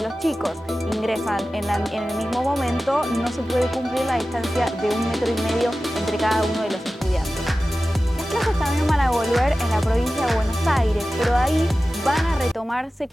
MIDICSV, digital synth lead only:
0, 0, Header, 1, 2, 480
1, 0, Start_track
1, 0, Key_signature, 1, "minor"
1, 0, Tempo, 468750
1, 1423, Time_signature, 4, 2, 24, 8
1, 12815, End_track
2, 0, Start_track
2, 0, Title_t, "Digital synth lead"
2, 0, Program_c, 0, 84
2, 101, Note_on_c, 0, 86, 92
2, 204, Note_off_c, 0, 86, 0
2, 221, Note_on_c, 0, 86, 76
2, 433, Note_off_c, 0, 86, 0
2, 461, Note_on_c, 0, 83, 83
2, 673, Note_off_c, 0, 83, 0
2, 701, Note_on_c, 0, 86, 92
2, 804, Note_off_c, 0, 86, 0
2, 822, Note_on_c, 0, 86, 98
2, 1034, Note_off_c, 0, 86, 0
2, 1062, Note_on_c, 0, 86, 93
2, 1154, Note_off_c, 0, 86, 0
2, 1182, Note_on_c, 0, 86, 101
2, 1387, Note_off_c, 0, 86, 0
2, 1422, Note_on_c, 0, 83, 87
2, 1592, Note_off_c, 0, 83, 0
2, 1662, Note_on_c, 0, 86, 83
2, 1754, Note_off_c, 0, 86, 0
2, 1781, Note_on_c, 0, 83, 90
2, 1952, Note_off_c, 0, 83, 0
2, 2021, Note_on_c, 0, 86, 92
2, 2124, Note_off_c, 0, 86, 0
2, 2142, Note_on_c, 0, 86, 80
2, 2354, Note_off_c, 0, 86, 0
2, 2381, Note_on_c, 0, 83, 84
2, 2593, Note_off_c, 0, 83, 0
2, 2621, Note_on_c, 0, 86, 91
2, 2724, Note_off_c, 0, 86, 0
2, 2742, Note_on_c, 0, 86, 102
2, 2954, Note_off_c, 0, 86, 0
2, 2982, Note_on_c, 0, 86, 91
2, 3074, Note_off_c, 0, 86, 0
2, 3102, Note_on_c, 0, 86, 110
2, 3307, Note_off_c, 0, 86, 0
2, 3343, Note_on_c, 0, 83, 76
2, 3512, Note_off_c, 0, 83, 0
2, 3583, Note_on_c, 0, 86, 81
2, 3674, Note_off_c, 0, 86, 0
2, 3702, Note_on_c, 0, 83, 84
2, 3872, Note_off_c, 0, 83, 0
2, 3943, Note_on_c, 0, 86, 91
2, 4045, Note_off_c, 0, 86, 0
2, 4063, Note_on_c, 0, 86, 70
2, 4274, Note_off_c, 0, 86, 0
2, 4303, Note_on_c, 0, 83, 77
2, 4473, Note_off_c, 0, 83, 0
2, 4542, Note_on_c, 0, 86, 82
2, 4634, Note_off_c, 0, 86, 0
2, 4662, Note_on_c, 0, 83, 89
2, 4832, Note_off_c, 0, 83, 0
2, 4901, Note_on_c, 0, 86, 90
2, 5004, Note_off_c, 0, 86, 0
2, 5023, Note_on_c, 0, 86, 81
2, 5234, Note_off_c, 0, 86, 0
2, 5262, Note_on_c, 0, 83, 80
2, 5432, Note_off_c, 0, 83, 0
2, 5502, Note_on_c, 0, 86, 86
2, 5594, Note_off_c, 0, 86, 0
2, 5622, Note_on_c, 0, 83, 93
2, 5724, Note_off_c, 0, 83, 0
2, 5742, Note_on_c, 0, 83, 83
2, 5912, Note_off_c, 0, 83, 0
2, 5981, Note_on_c, 0, 86, 84
2, 6074, Note_off_c, 0, 86, 0
2, 6103, Note_on_c, 0, 83, 95
2, 6204, Note_off_c, 0, 83, 0
2, 6220, Note_on_c, 0, 83, 83
2, 6391, Note_off_c, 0, 83, 0
2, 6462, Note_on_c, 0, 83, 85
2, 6632, Note_off_c, 0, 83, 0
2, 7183, Note_on_c, 0, 83, 90
2, 7353, Note_off_c, 0, 83, 0
2, 7423, Note_on_c, 0, 86, 94
2, 7514, Note_off_c, 0, 86, 0
2, 7543, Note_on_c, 0, 83, 96
2, 7712, Note_off_c, 0, 83, 0
2, 7783, Note_on_c, 0, 86, 101
2, 7885, Note_off_c, 0, 86, 0
2, 7902, Note_on_c, 0, 86, 80
2, 8114, Note_off_c, 0, 86, 0
2, 8142, Note_on_c, 0, 83, 89
2, 8354, Note_off_c, 0, 83, 0
2, 8382, Note_on_c, 0, 86, 98
2, 8485, Note_off_c, 0, 86, 0
2, 8501, Note_on_c, 0, 86, 108
2, 8713, Note_off_c, 0, 86, 0
2, 8742, Note_on_c, 0, 86, 100
2, 8834, Note_off_c, 0, 86, 0
2, 8862, Note_on_c, 0, 86, 107
2, 9066, Note_off_c, 0, 86, 0
2, 9103, Note_on_c, 0, 83, 88
2, 9272, Note_off_c, 0, 83, 0
2, 9343, Note_on_c, 0, 86, 87
2, 9434, Note_off_c, 0, 86, 0
2, 9464, Note_on_c, 0, 83, 96
2, 9633, Note_off_c, 0, 83, 0
2, 9704, Note_on_c, 0, 86, 96
2, 9806, Note_off_c, 0, 86, 0
2, 9824, Note_on_c, 0, 86, 84
2, 10035, Note_off_c, 0, 86, 0
2, 10064, Note_on_c, 0, 83, 86
2, 10275, Note_off_c, 0, 83, 0
2, 10304, Note_on_c, 0, 86, 90
2, 10405, Note_off_c, 0, 86, 0
2, 10424, Note_on_c, 0, 86, 108
2, 10635, Note_off_c, 0, 86, 0
2, 10664, Note_on_c, 0, 86, 93
2, 10755, Note_off_c, 0, 86, 0
2, 10784, Note_on_c, 0, 86, 108
2, 10987, Note_off_c, 0, 86, 0
2, 11023, Note_on_c, 0, 83, 88
2, 11193, Note_off_c, 0, 83, 0
2, 11263, Note_on_c, 0, 86, 85
2, 11354, Note_off_c, 0, 86, 0
2, 11383, Note_on_c, 0, 83, 93
2, 11553, Note_off_c, 0, 83, 0
2, 11623, Note_on_c, 0, 86, 102
2, 11725, Note_off_c, 0, 86, 0
2, 11742, Note_on_c, 0, 86, 81
2, 11954, Note_off_c, 0, 86, 0
2, 11983, Note_on_c, 0, 83, 91
2, 12194, Note_off_c, 0, 83, 0
2, 12223, Note_on_c, 0, 86, 91
2, 12325, Note_off_c, 0, 86, 0
2, 12342, Note_on_c, 0, 86, 109
2, 12554, Note_off_c, 0, 86, 0
2, 12583, Note_on_c, 0, 86, 100
2, 12674, Note_off_c, 0, 86, 0
2, 12703, Note_on_c, 0, 86, 113
2, 12815, Note_off_c, 0, 86, 0
2, 12815, End_track
0, 0, End_of_file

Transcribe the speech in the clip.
los chicos ingresan en, el mismo momento, no se puede cumplir la distancia de un metro y medio entre cada uno de los estudiantes. Las clases también van a volver en la provincia de Buenos Aires, pero ahí van a retomarse